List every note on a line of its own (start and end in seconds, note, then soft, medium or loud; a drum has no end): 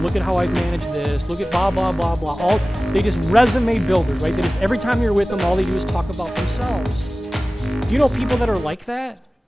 0.00 8.74 D#4 medium
0.00 8.74 G#4 medium
0.00 8.74 D#5 medium
0.00 0.73 B5 medium
0.07 0.31 G#1 loud
0.07 8.74 G#3 medium
0.07 8.74 G#4 medium
0.07 7.81 D#5 medium
0.07 kick loud
0.07 closed hi-hat medium
0.07 tambourine medium
0.07 cabasa medium
0.22 closed hi-hat medium
0.22 cabasa soft
0.32 0.79 G#1 loud
0.32 open hi-hat loud
0.32 tambourine medium
0.46 0.57 G#3 medium
0.46 0.57 D#4 medium
0.46 0.57 G#4 medium
0.46 0.57 D#5 medium
0.46 snare soft
0.46 cabasa medium
0.56 kick loud
0.56 snare loud
0.56 clap loud
0.56 closed hi-hat medium
0.56 tambourine medium
0.56 cabasa medium
0.70 8.47 G#5 medium
0.70 closed hi-hat medium
0.70 cabasa soft
0.81 2.36 G#3 loud
0.81 2.36 D#4 medium
0.81 2.36 G#4 medium
0.81 2.36 D#5 loud
0.81 open hi-hat medium
0.81 open hi-hat loud
0.95 cabasa medium
1.05 kick loud
1.05 closed hi-hat medium
1.05 tambourine medium
1.05 cabasa medium
1.18 snare soft
1.18 closed hi-hat medium
1.18 cabasa soft
1.29 open hi-hat loud
1.29 tambourine medium
1.42 1.56 B4 medium
1.42 snare medium
1.42 cabasa medium
1.53 1.65 G#1 medium
1.53 kick loud
1.53 snare loud
1.53 clap loud
1.53 closed hi-hat medium
1.53 tambourine medium
1.53 cabasa medium
1.67 2.00 G#1 loud
1.67 snare medium
1.67 closed hi-hat medium
1.67 cabasa soft
1.77 open hi-hat loud
1.77 tambourine medium
1.91 closed hi-hat soft
1.91 cabasa medium
2.01 kick loud
2.01 closed hi-hat medium
2.01 tambourine medium
2.01 cabasa medium
2.15 closed hi-hat soft
2.15 closed hi-hat medium
2.15 cabasa soft
2.26 open hi-hat loud
2.26 tambourine medium
2.39 2.72 G#3 loud
2.39 2.72 D#4 medium
2.39 2.72 G#4 medium
2.39 3.07 C#5 loud
2.39 2.72 D#5 loud
2.39 snare medium
2.39 clap soft
2.39 cabasa medium
2.50 2.73 A1 medium
2.50 kick loud
2.50 snare loud
2.50 clap loud
2.50 closed hi-hat medium
2.50 tambourine medium
2.50 cabasa medium
2.64 closed hi-hat medium
2.64 cabasa soft
2.74 2.97 G#1 medium
2.74 2.89 G#3 medium
2.74 2.89 D#4 medium
2.74 2.89 G#4 medium
2.74 2.89 D#5 medium
2.74 kick medium
2.74 open hi-hat loud
2.74 tambourine medium
2.88 cabasa medium
2.98 3.21 G#1 loud
2.98 kick loud
2.98 closed hi-hat medium
2.98 tambourine medium
2.98 cabasa medium
3.12 snare medium
3.12 closed hi-hat medium
3.12 cabasa soft
3.23 3.45 G#1 loud
3.23 open hi-hat loud
3.23 tambourine medium
3.36 snare medium
3.36 closed hi-hat soft
3.36 cabasa medium
3.47 kick loud
3.47 snare loud
3.47 clap loud
3.47 closed hi-hat medium
3.47 tambourine medium
3.47 cabasa medium
3.60 snare soft
3.60 closed hi-hat medium
3.60 cabasa soft
3.71 3.94 G#1 medium
3.71 snare medium
3.71 open hi-hat loud
3.71 tambourine medium
3.84 closed hi-hat soft
3.84 cabasa medium
3.95 4.18 G#1 loud
3.95 kick loud
3.95 closed hi-hat medium
3.95 tambourine medium
3.95 cabasa medium
4.09 closed hi-hat medium
4.09 cabasa soft
4.19 4.66 G#1 loud
4.19 open hi-hat loud
4.19 tambourine medium
4.33 4.45 G#3 medium
4.33 4.45 D#4 medium
4.33 4.45 G#4 medium
4.33 4.45 D#5 medium
4.33 snare soft
4.33 cabasa medium
4.44 kick loud
4.44 snare loud
4.44 clap loud
4.44 closed hi-hat medium
4.44 tambourine medium
4.44 cabasa medium
4.57 closed hi-hat medium
4.57 cabasa soft
4.68 6.23 G#3 loud
4.68 6.23 D#4 medium
4.68 6.23 G#4 medium
4.68 6.23 D#5 loud
4.68 open hi-hat loud
4.68 open hi-hat medium
4.81 cabasa medium
4.92 kick loud
4.92 closed hi-hat medium
4.92 tambourine medium
4.92 cabasa medium
5.05 snare soft
5.05 closed hi-hat medium
5.05 cabasa soft
5.16 open hi-hat loud
5.16 tambourine medium
5.29 5.43 B4 loud
5.29 snare medium
5.29 closed hi-hat soft
5.29 cabasa medium
5.40 5.52 G#1 medium
5.40 kick loud
5.40 snare loud
5.40 clap loud
5.40 closed hi-hat medium
5.40 tambourine loud
5.40 cabasa medium
5.54 5.87 G#1 loud
5.54 snare soft
5.54 closed hi-hat medium
5.54 cabasa soft
5.64 open hi-hat loud
5.64 tambourine medium
5.78 closed hi-hat soft
5.78 cabasa medium
5.89 kick loud
5.89 closed hi-hat medium
5.89 tambourine medium
5.89 cabasa medium
6.02 closed hi-hat soft
6.02 cabasa soft
6.13 open hi-hat loud
6.13 tambourine medium
6.26 6.59 G#3 loud
6.26 6.59 D#4 medium
6.26 6.59 G#4 medium
6.26 6.59 D#5 loud
6.26 snare soft
6.26 clap soft
6.26 open hi-hat medium
6.26 cabasa medium
6.36 6.60 A1 medium
6.36 6.86 B4 loud
6.36 kick loud
6.36 snare loud
6.36 clap loud
6.36 closed hi-hat medium
6.36 tambourine medium
6.36 cabasa medium
6.50 closed hi-hat medium
6.50 cabasa soft
6.61 6.84 G#1 loud
6.61 6.76 G#3 medium
6.61 6.76 D#4 medium
6.61 6.76 G#4 medium
6.61 6.76 D#5 loud
6.61 kick medium
6.61 open hi-hat loud
6.61 tambourine medium
6.75 cabasa medium
6.85 kick loud
6.85 closed hi-hat medium
6.85 tambourine medium
6.85 cabasa medium
6.99 snare medium
6.99 closed hi-hat medium
6.99 cabasa soft
7.09 open hi-hat loud
7.09 tambourine medium
7.23 snare medium
7.23 closed hi-hat soft
7.23 cabasa medium
7.33 kick loud
7.33 snare loud
7.33 clap loud
7.33 closed hi-hat medium
7.33 tambourine medium
7.33 cabasa medium
7.47 snare soft
7.47 closed hi-hat medium
7.47 cabasa soft
7.58 7.81 G#1 loud
7.58 snare medium
7.58 open hi-hat loud
7.58 tambourine medium
7.71 closed hi-hat soft
7.71 cabasa medium
7.82 8.05 G#1 loud
7.82 8.74 F#5 medium
7.82 kick loud
7.82 closed hi-hat medium
7.82 tambourine medium
7.82 cabasa medium
7.96 closed hi-hat medium
7.96 cabasa soft
8.06 8.53 G#1 loud
8.06 open hi-hat loud
8.06 tambourine medium
8.20 8.32 G#3 medium
8.20 8.32 D#4 medium
8.20 8.32 G#4 medium
8.20 8.32 D#5 medium
8.20 snare soft
8.20 cabasa medium
8.31 kick loud
8.31 snare loud
8.31 clap loud
8.31 closed hi-hat medium
8.31 tambourine medium
8.31 cabasa medium
8.44 8.74 B5 medium
8.44 closed hi-hat medium
8.44 cabasa soft
8.55 8.74 G#3 medium
8.55 8.74 D#4 medium
8.55 8.74 G#4 medium
8.55 8.74 D#5 loud
8.55 open hi-hat medium
8.55 open hi-hat loud
8.68 cabasa medium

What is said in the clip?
Look at how I've managed this. Look at blah, blah, blah, blah. All, they just resume builders, right? They just, every time you're with them, all they do is talk about themselves. Do you know people that are like that